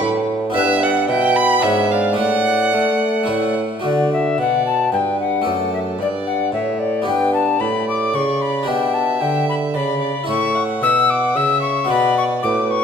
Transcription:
0.00 0.51 A2 medium
0.00 0.54 A2 medium
0.00 0.49 D4 medium
0.00 0.50 F#4 medium
0.00 0.50 B4 medium
0.50 1.57 B3 medium
0.50 1.58 E4 medium
0.50 1.59 B4 medium
0.54 1.08 G2 medium
0.54 1.05 G2 medium
0.54 0.85 B4 medium
0.54 0.85 E5 loud
0.83 1.11 D5 medium
0.83 1.08 F#5 loud
1.09 1.59 B2 medium
1.09 1.62 B2 medium
1.09 1.37 E5 medium
1.09 1.38 G5 loud
1.35 1.66 G5 medium
1.35 1.64 B5 loud
1.59 2.15 B3 soft
1.59 2.13 D4 medium
1.59 2.16 B4 soft
1.59 1.93 E5 loud
1.63 2.14 G#2 medium
1.63 2.20 G#2 medium
1.63 1.91 C#5 medium
1.91 2.18 D5 medium
1.91 2.17 F5 medium
2.13 2.72 A3 medium
2.13 3.24 D4 soft
2.13 3.25 D5 soft
2.18 2.70 A2 medium
2.18 2.74 A2 medium
2.18 3.54 D5 medium
2.18 3.54 F#5 loud
2.73 3.22 A3 medium
2.73 3.31 A3 medium
3.23 3.78 A3 soft
3.23 3.81 E4 soft
3.23 3.81 C#5 soft
3.28 3.80 A2 soft
3.28 3.68 A2 medium
3.79 4.35 A3 soft
3.79 5.40 F#4 soft
3.79 5.41 D5 soft
3.84 4.34 D3 soft
3.84 4.35 D3 soft
3.84 4.10 D5 medium
4.13 4.39 E5 medium
4.38 4.88 B2 soft
4.38 4.92 B2 soft
4.38 4.89 D5 medium
4.38 4.65 F#5 medium
4.66 4.92 A5 medium
4.92 5.42 G2 soft
4.92 5.45 G2 medium
4.92 5.48 B4 medium
4.92 5.19 G5 medium
5.20 5.73 F#5 medium
5.42 5.96 A3 soft
5.42 7.02 A4 soft
5.42 7.03 D5 soft
5.46 5.96 F#2 soft
5.46 5.99 F#2 medium
5.46 6.01 A4 medium
5.73 5.79 E5 medium
5.99 6.49 G2 soft
5.99 6.52 G2 soft
5.99 6.53 D5 medium
5.99 6.08 D5 medium
6.27 6.53 F#5 medium
6.52 7.03 A2 soft
6.52 7.06 A2 medium
6.52 7.08 C#5 medium
6.52 6.81 E5 medium
6.79 7.07 D5 medium
7.02 7.57 B3 soft
7.02 8.62 G4 soft
7.02 8.63 D5 soft
7.06 7.56 G2 soft
7.06 7.60 G2 medium
7.06 7.59 B4 medium
7.06 7.33 G5 medium
7.34 7.62 A5 medium
7.60 8.10 A2 soft
7.60 8.13 A2 medium
7.60 8.68 D5 medium
7.60 7.88 B5 medium
7.89 8.17 D6 medium
8.14 8.63 C#3 soft
8.14 8.67 C#3 medium
8.14 8.43 C#6 medium
8.42 8.69 B5 medium
8.63 10.22 D4 soft
8.63 10.23 G4 soft
8.63 10.23 D5 soft
8.63 9.76 E5 medium
8.68 9.20 B2 medium
8.68 9.17 B2 soft
8.68 8.96 G5 medium
8.94 9.22 A5 medium
9.21 9.71 D3 medium
9.21 9.77 D3 medium
9.21 9.48 G5 medium
9.49 9.55 B5 medium
9.74 10.24 C#3 soft
9.74 10.13 C#3 medium
9.74 10.00 D5 medium
9.74 10.27 B5 medium
10.01 10.27 D5 medium
10.24 11.83 E4 soft
10.24 11.84 A4 soft
10.24 11.85 C#5 soft
10.24 10.56 E5 medium
10.28 10.78 A2 medium
10.28 10.63 C#6 medium
10.55 11.38 F#5 medium
10.82 11.32 B2 medium
10.82 11.37 B2 medium
10.82 11.12 E6 medium
11.10 11.38 D6 medium
11.36 11.90 C#3 medium
11.36 11.86 C#3 soft
11.36 11.89 E5 medium
11.36 11.61 E6 medium
11.62 11.92 C#6 medium
11.85 12.84 B3 soft
11.85 12.84 F#4 soft
11.85 12.84 D5 soft
11.89 12.39 B2 medium
11.89 12.43 B2 medium
11.89 12.46 D5 medium
11.89 12.17 B5 medium
12.18 12.24 C#6 medium
12.43 12.84 A2 medium
12.43 12.84 B4 medium
12.43 12.72 D6 medium
12.71 12.84 C#6 medium

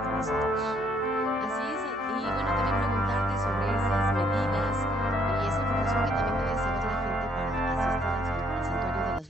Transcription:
0.00 0.20 A1 medium
0.00 0.20 A2 medium
0.00 0.20 C4 medium
0.26 0.46 D2 medium
0.26 0.46 D3 medium
0.26 1.22 A4 loud
0.50 0.72 A3 medium
0.74 0.96 F#4 medium
1.01 1.44 C4 medium
1.25 2.18 D5 loud
1.49 1.70 A3 medium
1.73 1.94 F#4 medium
1.98 2.17 C4 medium
2.22 4.10 G1 medium
2.22 4.10 G2 medium
2.22 2.42 E5 loud
2.46 2.67 F3 medium
2.46 2.65 C5 loud
2.70 2.90 A#3 medium
2.70 3.62 D5 loud
2.94 3.36 G3 medium
3.43 3.63 F3 medium
3.66 3.87 A#3 medium
3.66 3.86 F5 loud
3.90 4.10 G3 medium
3.90 4.10 D5 loud
4.14 6.04 G1 medium
4.14 6.04 G2 medium
4.14 5.08 C5 loud
4.39 4.60 E3 medium
4.64 4.85 C4 medium
4.88 5.30 A#3 medium
5.12 5.82 E5 loud
5.36 5.57 E3 medium
5.61 5.82 C4 medium
5.84 6.04 A#3 medium
5.84 6.04 F5 loud
6.09 7.95 F1 medium
6.09 7.95 F2 medium
6.09 6.49 G5 loud
6.32 6.53 F3 medium
6.56 6.77 C4 medium
6.56 7.48 F5 loud
6.81 7.23 A3 medium
7.28 7.48 F3 medium
7.52 7.73 C4 medium
7.52 7.72 A5 loud
7.76 7.96 A3 medium
7.76 7.96 G5 loud
8.00 9.18 F1 medium
8.00 9.18 F2 medium
8.00 9.18 F5 loud
8.23 8.44 F3 medium
8.46 8.67 D#4 medium
8.71 9.14 A3 medium

